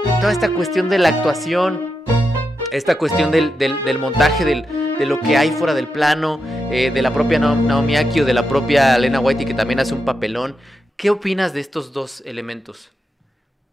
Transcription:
<<
  \new Staff \with { instrumentName = "Violin section" } { \time 4/4 \key bes \minor \tempo 4 = 108 bes''8 r4. bes''8 r4. | bes''8 r4. bes''8 r4. | a''8 r4. a''8 r4. | f''1~ |
f''1 | }
  \new Staff \with { instrumentName = "Violin section" } { \time 4/4 \key bes \minor <ees'' ges''>8 r4. <ees'' ges''>8 r4. | <des'' f''>8 r4. <des'' f''>8 r4. | <c'' f''>8 r4. <c'' f''>8 r4. | <bes' des''>1~ |
<bes' des''>1 | }
  \new Staff \with { instrumentName = "Viola section" } { \time 4/4 \key bes \minor ges'8 f'8 ees'8 f'8 ees'4. r8 | bes'8 c''8 bes'8 aes'8 bes'8 f'8 aes'8 bes'8 | a'8 f'8 ees'8 f'8 ees'4. r8 | bes1~ |
bes1 | }
  \new Staff \with { instrumentName = "Cello section" } { \clef bass \time 4/4 \key bes \minor bes,4 r4 bes,4 r4 | bes,4 r4 f,4 r4 | bes,4 r4 bes,4 r4 | bes,1~ |
bes,1 | }
  \new Staff \with { instrumentName = "Double bass section" } { \clef bass \time 4/4 \key bes \minor bes,,4 r2. | bes,,4 r2. | bes,,4 r2. | bes,,1~ |
bes,,1 | }
>>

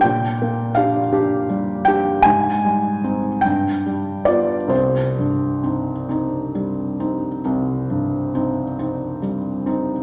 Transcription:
\new Staff \with { instrumentName = "Felt piano" } { \time 12/8 \key c \minor \tempo 4. = 47 << { g''4 f''4. g''8 aes''4. g''4 d''8 | c''1~ c''4. r8 | } \\ { bes,8 bes8 <d' g'>8 <d' g'>8 g8 <d' g'>8 aes,8 g8 <c' ees'>8 g,8 g8 <b f'>8 | c,8 g,8 <c' ees'>8 <c' ees'>8 g8 <c' ees'>8 c,8 g,8 <c' ees'>8 <c' ees'>8 g8 <c' ees'>8 | } >> }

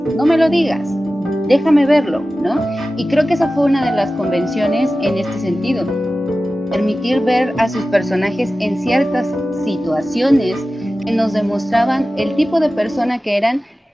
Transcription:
\new Staff \with { instrumentName = "Felt piano" } { \time 6/8 \key g \lydian \tempo 4. = 47 << { a'4. g'4. | e''4 g''8 fis''8 e''8 d''8 | cis''4 b'8 a'8 cis''8 a'8 | r4. d''8 b'4 |
a'4. e''8 cis''4 | } \\ { b,16 d'16 g16 d'16 g16 d'16 g16 d'16 cis'16 d'16 e'16 d'16 | a,16 cis'16 e16 cis'16 e16 cis'16 e16 cis'16 b16 cis'16 d'16 cis'16 | a,16 cis'16 fis16 cis'16 fis16 cis'16 fis16 cis'16 b16 cis'16 d'16 cis'16 | b,16 d'16 fis16 d'16 fis16 d'16 fis16 d'16 cis'16 d'16 e'16 d'16 |
b,16 d'16 g16 d'16 g16 d'16 g16 d'16 cis'16 d'16 e'16 d'16 | } >> }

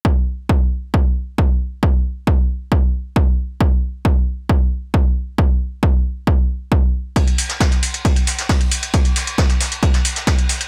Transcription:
\new DrumStaff \with { instrumentName = "Drums" } \drummode { \time 4/4 \tempo 4 = 135 bd4 bd4 bd4 bd4 | bd4 bd4 bd4 bd4 | bd4 bd4 bd4 bd4 | bd4 bd4 bd4 bd4 |
<hh bd cymr>16 hh16 <hho cymr>16 <hh sn>16 <hh bd cymr sn>16 <hh sn>16 <hho cymr>16 hh16 <hh bd cymr>16 hh16 <hho cymr sn>16 <hh sn>16 <hh hho bd sn>16 hh16 <hho cymr>16 hh16 | <hh bd cymr>16 hh16 <hho cymr sn>16 hh16 <hh bd cymr sn>16 <hh sn>16 <hho cymr sn>16 hh16 <hh bd cymr>16 <hh sn>16 <hho cymr>16 <hh sn>16 <hh bd cymr sn>16 hh16 <hho cymr sn>16 hh16 | }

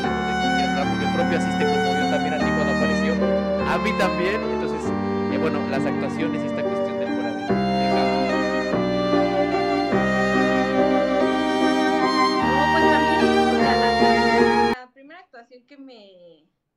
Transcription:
<<
  \new Staff \with { instrumentName = "Violin" } { \time 6/8 \key g \minor \tempo 4. = 50 fis''4 g''8 fis''4. | ees''4 d''8 c''4 a'8 | g'4. d''4 g''8 | \key c \minor f''4 ees''8 d''4 f''8 |
ees''4 d''8 g''4 c'''8 | bes''4 g''8 f''4 aes''8 | }
  \new Staff \with { instrumentName = "Violin" } { \time 6/8 \key g \minor r2. | r2. | r2. | \key c \minor ees'4. g'4.~ |
g'2.~ | g'4. bes'4. | }
  \new Staff \with { instrumentName = "Grand piano" } { \time 6/8 \key g \minor d,8 c'8 a,8 c'8 a'8 c'8 | ees,8 bes8 <g' c''>8 d,8 ees'8 <fis' a'>8 | g,8 d'8 d8 d'8 g'8 d'8 | \key c \minor c,8 <ees' g'>8 <ees' g'>8 b,,8 <d' f' g'>8 <d' f' g'>8 |
c,8 <c' ees' g'>8 <c' ees' g'>8 <c' ees' g'>8 <c' ees' g'>8 <c' ees' g'>8 | ees,8 <bes ees' g'>8 <bes ees' g'>8 d,8 <bes f' aes'>8 <bes f' aes'>8 | }
  \new Staff \with { instrumentName = "Cello" } { \time 6/8 \key g \minor fis2. | g4. fis8. a8. | bes2~ bes8. r16 | \key c \minor c'4. d'4. |
c'4. ees'4. | g'4. bes'4. | }
>>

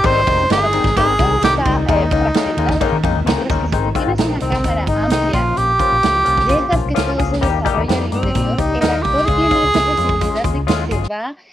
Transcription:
<<
  \new Staff \with { instrumentName = "Tenor saxophone" } { \time 4/4 \key ees \mixolydian \tempo 4 = 130 c''4 aes'4 aes'4 g'8 ees'8~ | ees'2. r4 | r4. c'4 ees'8 ees'8 f'8 | g'2. r4 |
r4. c'4 ees'8 ees'8 g'8 | aes'2. r4 | }
  \new Staff \with { instrumentName = "Tine electric piano" } { \time 4/4 \key ees \mixolydian <ees g aes c' ees'>8 <ees g aes c' ees'>8 <ees g aes c' ees'>8 <ees g aes c' ees'>8 <ees g aes c' ees'>8 <ees g aes c' ees'>8 <ees g aes c' ees'>8 <ees g aes c' ees'>8 | <ees aes bes des' ees'>8 <ees aes bes des' ees'>8 <ees aes bes des' ees'>8 <ees aes bes des' ees'>8 <ees aes bes des' ees'>8 <ees aes bes des' ees'>8 <ees aes bes des' ees'>8 <ees aes bes des' ees'>8 | <ees aes c' ees'>8 <ees aes c' f'>8 <ees aes c' ees'>8 <ees aes c' ees'>8 <ees aes c' ees'>8 <ees aes c' ees'>8 <ees aes c' ees'>8 <f bes des' f'>8~ | <f bes des' f'>8 <f bes des' f'>8 <f bes des' f'>8 <f bes des' f'>8 <f bes des' f'>8 <f bes des' f'>8 <f bes des' f'>8 <f bes des' aes'>8 |
<g bes ees' g'>8 <g bes ees' g'>8 <g bes ees' g'>8 <g bes ees' g'>8 <g bes ees' g'>8 <g bes ees' g'>8 <g bes ees' bes'>8 <g bes ees' g'>8 | <aes des' f' aes'>8 <aes des' f' aes'>8 <aes des' f' aes'>8 <aes des' f' aes'>8 <aes des' f' aes'>8 <aes des' f' aes'>8 <aes des' f' aes'>8 <aes des' f' aes'>8 | }
  \new Staff \with { instrumentName = "Fingered electric bass" } { \clef bass \time 4/4 \key ees \mixolydian aes,,8 f,,8 g,,8. aes,,16 aes,,8 c,8 c,8 des,8 | ees,8 des,8 r8 ees,8 r16 ees16 f,16 ees,16 des,16 r16 ees,16 ees,16 | aes,,8 r16 aes,,16 bes,,8 c,8 ees,8 aes,,8 c,8 bes,,8 | bes,,8 r16 bes,,16 des,8 c,8. r16 bes,,16 c,16 r8 des,8 |
ees,8 r16 ees,16 f,8 g,8 bes,8 des,8 ees,8 c,8 | des,8 r16 des,16 des,8 f,8. r16 ees,16 des,16 ees,8 g,,8 | }
  \new DrumStaff \with { instrumentName = "Drums" } \drummode { \time 4/4 <bd cymr>8 <bd cymr>8 <cymr sn>8 cymr16 <bd sn>16 <bd cymr>8 <bd cymr>8 <cymr sn>8 <bd cymr>8 | <bd cymr>8 <bd cymr>8 <cymr sn>8 cymr16 <bd sn>16 <bd cymr>8 <bd cymr>8 <cymr sn>8 <bd cymr>8 | <hh bd>8 <hh bd>8 <hh sn>8 hh16 <bd sn>16 <hh bd>8 <hh bd>8 <hh sn>8 <hh bd>8 | hh8 <hh bd>8 <hh sn>8 hh16 <bd sn>16 <hh bd>8 <hh bd>8 <hh sn>8 <hh bd>16 sn16 |
<hh bd>8 <hh bd>8 <hh sn>8 hh16 bd16 <hh bd>8 <hh bd>8 <hh sn>8 <hho bd>16 sn16 | <hh bd>8 <hh bd>8 <hh sn>8 hh16 bd16 <hh bd>16 sn16 <hh bd>8 <hh sn>8 <hh bd>16 sn16 | }
>>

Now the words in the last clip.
Sí, entonces, pero, pero todo está eh, fragmentado, mm. mientras que si tú tienes una cámara amplia, y dejas que todo se desarrolle al interior, el actor tiene esta posibilidad de que se va